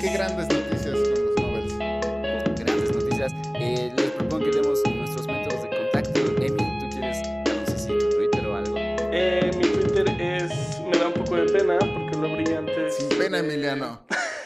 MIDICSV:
0, 0, Header, 1, 4, 480
1, 0, Start_track
1, 0, Key_signature, 4, "minor"
1, 0, Tempo, 434783
1, 1515, Time_signature, 4, 2, 24, 8
1, 14659, End_track
2, 0, Start_track
2, 0, Title_t, "Clean electric guitar"
2, 0, Program_c, 0, 27
2, 0, Note_on_c, 0, 80, 117
2, 73, Note_on_c, 0, 76, 99
2, 556, Note_on_c, 0, 73, 92
2, 1034, Note_on_c, 0, 68, 87
2, 1502, Note_off_c, 0, 80, 0
2, 1515, Note_on_c, 0, 80, 108
2, 1979, Note_off_c, 0, 76, 0
2, 1992, Note_on_c, 0, 76, 109
2, 2460, Note_off_c, 0, 73, 0
2, 2473, Note_on_c, 0, 73, 93
2, 2941, Note_off_c, 0, 68, 0
2, 2954, Note_on_c, 0, 68, 91
2, 3424, Note_off_c, 0, 80, 0
2, 3434, Note_off_c, 0, 68, 0
2, 3434, Note_off_c, 0, 73, 0
2, 3434, Note_off_c, 0, 76, 0
2, 3437, Note_on_c, 0, 80, 108
2, 3915, Note_on_c, 0, 75, 94
2, 4390, Note_on_c, 0, 72, 93
2, 4870, Note_on_c, 0, 68, 91
2, 5342, Note_off_c, 0, 80, 0
2, 5355, Note_on_c, 0, 80, 110
2, 5823, Note_off_c, 0, 75, 0
2, 5836, Note_on_c, 0, 75, 98
2, 6301, Note_off_c, 0, 72, 0
2, 6314, Note_on_c, 0, 72, 98
2, 6781, Note_off_c, 0, 68, 0
2, 6794, Note_on_c, 0, 68, 91
2, 7258, Note_off_c, 0, 80, 0
2, 7271, Note_on_c, 0, 80, 115
2, 7274, Note_off_c, 0, 68, 0
2, 7275, Note_off_c, 0, 72, 0
2, 7276, Note_off_c, 0, 75, 0
2, 7754, Note_on_c, 0, 76, 102
2, 8237, Note_on_c, 0, 73, 89
2, 8715, Note_on_c, 0, 68, 87
2, 9182, Note_off_c, 0, 80, 0
2, 9195, Note_on_c, 0, 80, 111
2, 9659, Note_off_c, 0, 76, 0
2, 9672, Note_on_c, 0, 76, 108
2, 10140, Note_off_c, 0, 73, 0
2, 10153, Note_on_c, 0, 73, 91
2, 10621, Note_off_c, 0, 68, 0
2, 10634, Note_on_c, 0, 68, 92
2, 11104, Note_off_c, 0, 80, 0
2, 11114, Note_off_c, 0, 73, 0
2, 11114, Note_off_c, 0, 76, 0
2, 11115, Note_off_c, 0, 68, 0
2, 11118, Note_on_c, 0, 80, 112
2, 11596, Note_on_c, 0, 75, 92
2, 12069, Note_on_c, 0, 72, 99
2, 12550, Note_on_c, 0, 68, 89
2, 13022, Note_off_c, 0, 80, 0
2, 13035, Note_on_c, 0, 80, 108
2, 13502, Note_off_c, 0, 75, 0
2, 13516, Note_on_c, 0, 75, 91
2, 13980, Note_off_c, 0, 72, 0
2, 13993, Note_on_c, 0, 72, 98
2, 14460, Note_off_c, 0, 68, 0
2, 14473, Note_on_c, 0, 68, 89
2, 14659, Note_off_c, 0, 68, 0
2, 14659, Note_off_c, 0, 72, 0
2, 14659, Note_off_c, 0, 75, 0
2, 14659, Note_off_c, 0, 80, 0
2, 14659, End_track
3, 0, Start_track
3, 0, Title_t, "808-style bass"
3, 0, Program_c, 1, 38
3, 0, Note_on_c, 1, 37, 121
3, 751, Note_off_c, 1, 37, 0
3, 795, Note_on_c, 1, 37, 108
3, 1155, Note_on_c, 1, 36, 99
3, 1171, Note_off_c, 1, 37, 0
3, 1269, Note_off_c, 1, 36, 0
3, 1515, Note_on_c, 1, 37, 121
3, 2671, Note_off_c, 1, 37, 0
3, 2715, Note_on_c, 1, 40, 110
3, 2955, Note_on_c, 1, 36, 100
3, 2971, Note_off_c, 1, 40, 0
3, 3069, Note_off_c, 1, 36, 0
3, 3075, Note_on_c, 1, 37, 101
3, 3190, Note_off_c, 1, 37, 0
3, 3195, Note_on_c, 1, 37, 105
3, 3425, Note_off_c, 1, 37, 0
3, 3435, Note_on_c, 1, 32, 113
3, 3914, Note_on_c, 1, 51, 95
3, 3931, Note_off_c, 1, 32, 0
3, 4035, Note_on_c, 1, 32, 101
3, 4051, Note_off_c, 1, 51, 0
3, 4149, Note_off_c, 1, 32, 0
3, 4635, Note_on_c, 1, 39, 107
3, 5096, Note_off_c, 1, 39, 0
3, 5355, Note_on_c, 1, 32, 113
3, 5835, Note_on_c, 1, 44, 97
3, 5851, Note_off_c, 1, 32, 0
3, 5955, Note_on_c, 1, 32, 98
3, 5972, Note_off_c, 1, 44, 0
3, 6069, Note_off_c, 1, 32, 0
3, 6555, Note_on_c, 1, 32, 110
3, 6901, Note_off_c, 1, 32, 0
3, 6915, Note_on_c, 1, 32, 104
3, 7030, Note_off_c, 1, 32, 0
3, 7035, Note_on_c, 1, 44, 104
3, 7265, Note_off_c, 1, 44, 0
3, 7275, Note_on_c, 1, 37, 114
3, 8431, Note_off_c, 1, 37, 0
3, 8475, Note_on_c, 1, 37, 107
3, 8835, Note_on_c, 1, 36, 99
3, 8852, Note_off_c, 1, 37, 0
3, 8949, Note_off_c, 1, 36, 0
3, 9195, Note_on_c, 1, 37, 115
3, 10351, Note_off_c, 1, 37, 0
3, 10395, Note_on_c, 1, 40, 107
3, 10636, Note_on_c, 1, 36, 104
3, 10652, Note_off_c, 1, 40, 0
3, 10749, Note_off_c, 1, 36, 0
3, 10755, Note_on_c, 1, 37, 102
3, 10870, Note_off_c, 1, 37, 0
3, 10875, Note_on_c, 1, 37, 104
3, 11105, Note_off_c, 1, 37, 0
3, 11115, Note_on_c, 1, 32, 114
3, 11596, Note_on_c, 1, 51, 99
3, 11612, Note_off_c, 1, 32, 0
3, 11715, Note_on_c, 1, 32, 98
3, 11732, Note_off_c, 1, 51, 0
3, 11829, Note_off_c, 1, 32, 0
3, 12315, Note_on_c, 1, 39, 105
3, 12776, Note_off_c, 1, 39, 0
3, 13035, Note_on_c, 1, 32, 113
3, 13635, Note_on_c, 1, 44, 101
3, 13651, Note_off_c, 1, 32, 0
3, 13755, Note_on_c, 1, 32, 98
3, 13771, Note_off_c, 1, 44, 0
3, 13869, Note_off_c, 1, 32, 0
3, 14659, End_track
4, 0, Start_track
4, 0, Title_t, "Drums"
4, 316, Note_on_c, 9, 42, 84
4, 426, Note_off_c, 9, 42, 0
4, 554, Note_on_c, 9, 38, 110
4, 558, Note_on_c, 9, 42, 80
4, 566, Note_on_c, 9, 39, 88
4, 665, Note_off_c, 9, 38, 0
4, 668, Note_off_c, 9, 42, 0
4, 677, Note_off_c, 9, 39, 0
4, 795, Note_on_c, 9, 36, 104
4, 905, Note_off_c, 9, 36, 0
4, 914, Note_on_c, 9, 42, 81
4, 1025, Note_off_c, 9, 42, 0
4, 1156, Note_on_c, 9, 42, 81
4, 1266, Note_off_c, 9, 42, 0
4, 1277, Note_on_c, 9, 42, 73
4, 1388, Note_off_c, 9, 42, 0
4, 1515, Note_on_c, 9, 36, 121
4, 1515, Note_on_c, 9, 42, 84
4, 1625, Note_off_c, 9, 36, 0
4, 1625, Note_off_c, 9, 42, 0
4, 1875, Note_on_c, 9, 42, 77
4, 1986, Note_off_c, 9, 42, 0
4, 2234, Note_on_c, 9, 37, 96
4, 2235, Note_on_c, 9, 42, 83
4, 2344, Note_off_c, 9, 37, 0
4, 2346, Note_off_c, 9, 42, 0
4, 2715, Note_on_c, 9, 36, 102
4, 2825, Note_off_c, 9, 36, 0
4, 2835, Note_on_c, 9, 42, 83
4, 2945, Note_off_c, 9, 42, 0
4, 2955, Note_on_c, 9, 38, 126
4, 2966, Note_on_c, 9, 39, 99
4, 3065, Note_off_c, 9, 38, 0
4, 3075, Note_on_c, 9, 36, 103
4, 3075, Note_on_c, 9, 42, 70
4, 3077, Note_off_c, 9, 39, 0
4, 3155, Note_off_c, 9, 42, 0
4, 3155, Note_on_c, 9, 42, 69
4, 3185, Note_off_c, 9, 36, 0
4, 3195, Note_on_c, 9, 36, 103
4, 3235, Note_off_c, 9, 42, 0
4, 3235, Note_on_c, 9, 42, 67
4, 3305, Note_off_c, 9, 36, 0
4, 3316, Note_off_c, 9, 42, 0
4, 3316, Note_on_c, 9, 42, 73
4, 3426, Note_off_c, 9, 42, 0
4, 3435, Note_on_c, 9, 36, 116
4, 3435, Note_on_c, 9, 42, 86
4, 3545, Note_off_c, 9, 36, 0
4, 3545, Note_off_c, 9, 42, 0
4, 3795, Note_on_c, 9, 42, 77
4, 3905, Note_off_c, 9, 42, 0
4, 4156, Note_on_c, 9, 42, 81
4, 4266, Note_off_c, 9, 42, 0
4, 4394, Note_on_c, 9, 38, 114
4, 4398, Note_on_c, 9, 42, 77
4, 4406, Note_on_c, 9, 39, 90
4, 4505, Note_off_c, 9, 38, 0
4, 4509, Note_off_c, 9, 42, 0
4, 4517, Note_off_c, 9, 39, 0
4, 4635, Note_on_c, 9, 36, 105
4, 4745, Note_off_c, 9, 36, 0
4, 4755, Note_on_c, 9, 42, 82
4, 4865, Note_off_c, 9, 42, 0
4, 4996, Note_on_c, 9, 42, 81
4, 5106, Note_off_c, 9, 42, 0
4, 5117, Note_on_c, 9, 42, 74
4, 5227, Note_off_c, 9, 42, 0
4, 5355, Note_on_c, 9, 36, 121
4, 5355, Note_on_c, 9, 42, 82
4, 5465, Note_off_c, 9, 42, 0
4, 5466, Note_off_c, 9, 36, 0
4, 5715, Note_on_c, 9, 42, 76
4, 5825, Note_off_c, 9, 42, 0
4, 6074, Note_on_c, 9, 37, 92
4, 6076, Note_on_c, 9, 42, 82
4, 6184, Note_off_c, 9, 37, 0
4, 6186, Note_off_c, 9, 42, 0
4, 6555, Note_on_c, 9, 36, 104
4, 6665, Note_off_c, 9, 36, 0
4, 6674, Note_on_c, 9, 42, 81
4, 6785, Note_off_c, 9, 42, 0
4, 6794, Note_on_c, 9, 38, 123
4, 6806, Note_on_c, 9, 39, 103
4, 6905, Note_off_c, 9, 38, 0
4, 6915, Note_on_c, 9, 36, 102
4, 6916, Note_on_c, 9, 42, 83
4, 6917, Note_off_c, 9, 39, 0
4, 7026, Note_off_c, 9, 36, 0
4, 7026, Note_off_c, 9, 42, 0
4, 7035, Note_on_c, 9, 36, 99
4, 7145, Note_off_c, 9, 36, 0
4, 7155, Note_on_c, 9, 42, 75
4, 7266, Note_off_c, 9, 42, 0
4, 7274, Note_on_c, 9, 42, 79
4, 7275, Note_on_c, 9, 36, 121
4, 7385, Note_off_c, 9, 36, 0
4, 7385, Note_off_c, 9, 42, 0
4, 7634, Note_on_c, 9, 42, 76
4, 7745, Note_off_c, 9, 42, 0
4, 7995, Note_on_c, 9, 42, 82
4, 8106, Note_off_c, 9, 42, 0
4, 8234, Note_on_c, 9, 38, 112
4, 8238, Note_on_c, 9, 42, 79
4, 8246, Note_on_c, 9, 39, 86
4, 8344, Note_off_c, 9, 38, 0
4, 8348, Note_off_c, 9, 42, 0
4, 8356, Note_off_c, 9, 39, 0
4, 8475, Note_on_c, 9, 36, 106
4, 8585, Note_off_c, 9, 36, 0
4, 8595, Note_on_c, 9, 42, 81
4, 8705, Note_off_c, 9, 42, 0
4, 8836, Note_on_c, 9, 42, 84
4, 8946, Note_off_c, 9, 42, 0
4, 8957, Note_on_c, 9, 42, 74
4, 9067, Note_off_c, 9, 42, 0
4, 9194, Note_on_c, 9, 42, 83
4, 9195, Note_on_c, 9, 36, 120
4, 9305, Note_off_c, 9, 36, 0
4, 9305, Note_off_c, 9, 42, 0
4, 9555, Note_on_c, 9, 42, 78
4, 9665, Note_off_c, 9, 42, 0
4, 9914, Note_on_c, 9, 37, 98
4, 9916, Note_on_c, 9, 42, 82
4, 10024, Note_off_c, 9, 37, 0
4, 10026, Note_off_c, 9, 42, 0
4, 10395, Note_on_c, 9, 36, 103
4, 10506, Note_off_c, 9, 36, 0
4, 10515, Note_on_c, 9, 42, 82
4, 10625, Note_off_c, 9, 42, 0
4, 10634, Note_on_c, 9, 38, 127
4, 10646, Note_on_c, 9, 39, 97
4, 10745, Note_off_c, 9, 38, 0
4, 10755, Note_on_c, 9, 36, 105
4, 10755, Note_on_c, 9, 42, 70
4, 10757, Note_off_c, 9, 39, 0
4, 10835, Note_off_c, 9, 42, 0
4, 10835, Note_on_c, 9, 42, 70
4, 10866, Note_off_c, 9, 36, 0
4, 10875, Note_on_c, 9, 36, 102
4, 10915, Note_off_c, 9, 42, 0
4, 10915, Note_on_c, 9, 42, 68
4, 10986, Note_off_c, 9, 36, 0
4, 10996, Note_off_c, 9, 42, 0
4, 10996, Note_on_c, 9, 42, 75
4, 11106, Note_off_c, 9, 42, 0
4, 11115, Note_on_c, 9, 36, 120
4, 11115, Note_on_c, 9, 42, 85
4, 11225, Note_off_c, 9, 42, 0
4, 11226, Note_off_c, 9, 36, 0
4, 11475, Note_on_c, 9, 42, 76
4, 11585, Note_off_c, 9, 42, 0
4, 11836, Note_on_c, 9, 42, 82
4, 11946, Note_off_c, 9, 42, 0
4, 12074, Note_on_c, 9, 38, 109
4, 12078, Note_on_c, 9, 42, 78
4, 12086, Note_on_c, 9, 39, 92
4, 12185, Note_off_c, 9, 38, 0
4, 12188, Note_off_c, 9, 42, 0
4, 12197, Note_off_c, 9, 39, 0
4, 12315, Note_on_c, 9, 36, 103
4, 12426, Note_off_c, 9, 36, 0
4, 12435, Note_on_c, 9, 42, 81
4, 12545, Note_off_c, 9, 42, 0
4, 12676, Note_on_c, 9, 42, 81
4, 12786, Note_off_c, 9, 42, 0
4, 12797, Note_on_c, 9, 42, 72
4, 12907, Note_off_c, 9, 42, 0
4, 13034, Note_on_c, 9, 42, 81
4, 13035, Note_on_c, 9, 36, 123
4, 13145, Note_off_c, 9, 36, 0
4, 13145, Note_off_c, 9, 42, 0
4, 13395, Note_on_c, 9, 42, 77
4, 13505, Note_off_c, 9, 42, 0
4, 13754, Note_on_c, 9, 37, 91
4, 13755, Note_on_c, 9, 42, 86
4, 13864, Note_off_c, 9, 37, 0
4, 13866, Note_off_c, 9, 42, 0
4, 14354, Note_on_c, 9, 42, 82
4, 14465, Note_off_c, 9, 42, 0
4, 14474, Note_on_c, 9, 38, 126
4, 14486, Note_on_c, 9, 39, 98
4, 14584, Note_off_c, 9, 38, 0
4, 14596, Note_off_c, 9, 39, 0
4, 14596, Note_on_c, 9, 42, 79
4, 14659, Note_off_c, 9, 42, 0
4, 14659, End_track
0, 0, End_of_file